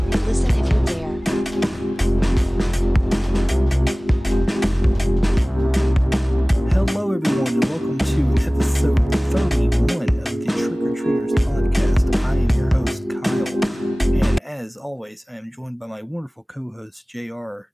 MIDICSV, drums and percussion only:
0, 0, Header, 1, 2, 480
1, 0, Start_track
1, 0, Key_signature, -4, "minor"
1, 0, Tempo, 750000
1, 1521, Time_signature, 4, 2, 24, 8
1, 9204, End_track
2, 0, Start_track
2, 0, Title_t, "Drums"
2, 77, Note_on_c, 9, 42, 70
2, 92, Note_on_c, 9, 38, 107
2, 141, Note_off_c, 9, 42, 0
2, 156, Note_off_c, 9, 38, 0
2, 316, Note_on_c, 9, 36, 85
2, 321, Note_on_c, 9, 42, 64
2, 380, Note_off_c, 9, 36, 0
2, 385, Note_off_c, 9, 42, 0
2, 453, Note_on_c, 9, 36, 93
2, 517, Note_off_c, 9, 36, 0
2, 557, Note_on_c, 9, 42, 80
2, 621, Note_off_c, 9, 42, 0
2, 805, Note_on_c, 9, 42, 55
2, 811, Note_on_c, 9, 38, 37
2, 869, Note_off_c, 9, 42, 0
2, 875, Note_off_c, 9, 38, 0
2, 932, Note_on_c, 9, 42, 45
2, 996, Note_off_c, 9, 42, 0
2, 1039, Note_on_c, 9, 42, 80
2, 1045, Note_on_c, 9, 38, 113
2, 1103, Note_off_c, 9, 42, 0
2, 1109, Note_off_c, 9, 38, 0
2, 1274, Note_on_c, 9, 42, 68
2, 1338, Note_off_c, 9, 42, 0
2, 1421, Note_on_c, 9, 38, 44
2, 1485, Note_off_c, 9, 38, 0
2, 1515, Note_on_c, 9, 36, 91
2, 1519, Note_on_c, 9, 42, 73
2, 1579, Note_off_c, 9, 36, 0
2, 1583, Note_off_c, 9, 42, 0
2, 1661, Note_on_c, 9, 38, 57
2, 1725, Note_off_c, 9, 38, 0
2, 1750, Note_on_c, 9, 42, 68
2, 1814, Note_off_c, 9, 42, 0
2, 1891, Note_on_c, 9, 36, 95
2, 1955, Note_off_c, 9, 36, 0
2, 1993, Note_on_c, 9, 42, 80
2, 1999, Note_on_c, 9, 38, 102
2, 2057, Note_off_c, 9, 42, 0
2, 2063, Note_off_c, 9, 38, 0
2, 2140, Note_on_c, 9, 38, 35
2, 2204, Note_off_c, 9, 38, 0
2, 2231, Note_on_c, 9, 42, 66
2, 2295, Note_off_c, 9, 42, 0
2, 2374, Note_on_c, 9, 42, 38
2, 2438, Note_off_c, 9, 42, 0
2, 2475, Note_on_c, 9, 42, 73
2, 2539, Note_off_c, 9, 42, 0
2, 2619, Note_on_c, 9, 36, 80
2, 2683, Note_off_c, 9, 36, 0
2, 2718, Note_on_c, 9, 42, 54
2, 2782, Note_off_c, 9, 42, 0
2, 2864, Note_on_c, 9, 38, 42
2, 2928, Note_off_c, 9, 38, 0
2, 2958, Note_on_c, 9, 42, 86
2, 2968, Note_on_c, 9, 38, 112
2, 3022, Note_off_c, 9, 42, 0
2, 3032, Note_off_c, 9, 38, 0
2, 3099, Note_on_c, 9, 36, 89
2, 3163, Note_off_c, 9, 36, 0
2, 3197, Note_on_c, 9, 42, 61
2, 3261, Note_off_c, 9, 42, 0
2, 3345, Note_on_c, 9, 38, 45
2, 3409, Note_off_c, 9, 38, 0
2, 3437, Note_on_c, 9, 36, 90
2, 3441, Note_on_c, 9, 42, 73
2, 3501, Note_off_c, 9, 36, 0
2, 3505, Note_off_c, 9, 42, 0
2, 3673, Note_on_c, 9, 42, 65
2, 3687, Note_on_c, 9, 38, 41
2, 3737, Note_off_c, 9, 42, 0
2, 3751, Note_off_c, 9, 38, 0
2, 3816, Note_on_c, 9, 36, 88
2, 3880, Note_off_c, 9, 36, 0
2, 3917, Note_on_c, 9, 42, 90
2, 3926, Note_on_c, 9, 38, 118
2, 3981, Note_off_c, 9, 42, 0
2, 3990, Note_off_c, 9, 38, 0
2, 4154, Note_on_c, 9, 42, 69
2, 4160, Note_on_c, 9, 36, 79
2, 4218, Note_off_c, 9, 42, 0
2, 4224, Note_off_c, 9, 36, 0
2, 4296, Note_on_c, 9, 36, 84
2, 4360, Note_off_c, 9, 36, 0
2, 4401, Note_on_c, 9, 42, 78
2, 4465, Note_off_c, 9, 42, 0
2, 4639, Note_on_c, 9, 42, 65
2, 4649, Note_on_c, 9, 38, 45
2, 4703, Note_off_c, 9, 42, 0
2, 4713, Note_off_c, 9, 38, 0
2, 4773, Note_on_c, 9, 42, 48
2, 4837, Note_off_c, 9, 42, 0
2, 4876, Note_on_c, 9, 42, 77
2, 4883, Note_on_c, 9, 38, 102
2, 4940, Note_off_c, 9, 42, 0
2, 4947, Note_off_c, 9, 38, 0
2, 5117, Note_on_c, 9, 42, 75
2, 5126, Note_on_c, 9, 38, 106
2, 5181, Note_off_c, 9, 42, 0
2, 5190, Note_off_c, 9, 38, 0
2, 5355, Note_on_c, 9, 36, 88
2, 5360, Note_on_c, 9, 42, 76
2, 5419, Note_off_c, 9, 36, 0
2, 5424, Note_off_c, 9, 42, 0
2, 5504, Note_on_c, 9, 38, 53
2, 5568, Note_off_c, 9, 38, 0
2, 5601, Note_on_c, 9, 42, 60
2, 5665, Note_off_c, 9, 42, 0
2, 5740, Note_on_c, 9, 36, 85
2, 5804, Note_off_c, 9, 36, 0
2, 5838, Note_on_c, 9, 42, 91
2, 5850, Note_on_c, 9, 38, 116
2, 5902, Note_off_c, 9, 42, 0
2, 5914, Note_off_c, 9, 38, 0
2, 5990, Note_on_c, 9, 38, 32
2, 6054, Note_off_c, 9, 38, 0
2, 6086, Note_on_c, 9, 42, 70
2, 6150, Note_off_c, 9, 42, 0
2, 6220, Note_on_c, 9, 42, 42
2, 6284, Note_off_c, 9, 42, 0
2, 6327, Note_on_c, 9, 42, 83
2, 6391, Note_off_c, 9, 42, 0
2, 6452, Note_on_c, 9, 36, 100
2, 6516, Note_off_c, 9, 36, 0
2, 6564, Note_on_c, 9, 42, 71
2, 6628, Note_off_c, 9, 42, 0
2, 6708, Note_on_c, 9, 38, 46
2, 6772, Note_off_c, 9, 38, 0
2, 7275, Note_on_c, 9, 36, 97
2, 7280, Note_on_c, 9, 42, 77
2, 7339, Note_off_c, 9, 36, 0
2, 7344, Note_off_c, 9, 42, 0
2, 7518, Note_on_c, 9, 42, 69
2, 7533, Note_on_c, 9, 38, 42
2, 7582, Note_off_c, 9, 42, 0
2, 7597, Note_off_c, 9, 38, 0
2, 7657, Note_on_c, 9, 36, 96
2, 7721, Note_off_c, 9, 36, 0
2, 7761, Note_on_c, 9, 42, 81
2, 7770, Note_on_c, 9, 38, 113
2, 7825, Note_off_c, 9, 42, 0
2, 7834, Note_off_c, 9, 38, 0
2, 7997, Note_on_c, 9, 36, 83
2, 7998, Note_on_c, 9, 42, 63
2, 8061, Note_off_c, 9, 36, 0
2, 8062, Note_off_c, 9, 42, 0
2, 8136, Note_on_c, 9, 36, 90
2, 8200, Note_off_c, 9, 36, 0
2, 8234, Note_on_c, 9, 42, 83
2, 8298, Note_off_c, 9, 42, 0
2, 8477, Note_on_c, 9, 42, 67
2, 8484, Note_on_c, 9, 38, 45
2, 8541, Note_off_c, 9, 42, 0
2, 8548, Note_off_c, 9, 38, 0
2, 8613, Note_on_c, 9, 42, 41
2, 8677, Note_off_c, 9, 42, 0
2, 8717, Note_on_c, 9, 42, 88
2, 8722, Note_on_c, 9, 38, 120
2, 8781, Note_off_c, 9, 42, 0
2, 8786, Note_off_c, 9, 38, 0
2, 8959, Note_on_c, 9, 42, 68
2, 9023, Note_off_c, 9, 42, 0
2, 9099, Note_on_c, 9, 38, 52
2, 9163, Note_off_c, 9, 38, 0
2, 9204, End_track
0, 0, End_of_file